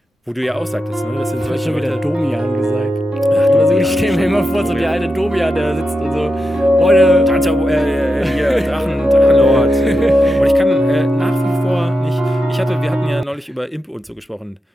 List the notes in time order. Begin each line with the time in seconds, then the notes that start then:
0.43 G#2 F#4
0.92 F4
1.17 F4
1.41 F#4
1.90 F4
2.14 D#4
2.39 G#4
2.63 D#4
3.12 C#4
3.36 C#4
3.60 D#4
3.84 D#2 F#4
4.33 F4
4.58 F4
4.82 F#4
5.31 F4
5.55 D#4
5.80 F#4
6.05 D#4
6.54 C#4
6.78 C#4
7.02 D#4
7.28 C#2 F4
7.77 D#4
8.01 D#4
8.26 F4
8.74 D#4
8.99 C#4
9.23 G#4
9.47 D#4
9.97 C#4
10.21 C#4
10.46 D#4
10.71 B2 F#4
11.20 F4
11.44 F4
11.69 F#4
12.18 F4
12.42 D#4
12.67 F#4
12.92 D#4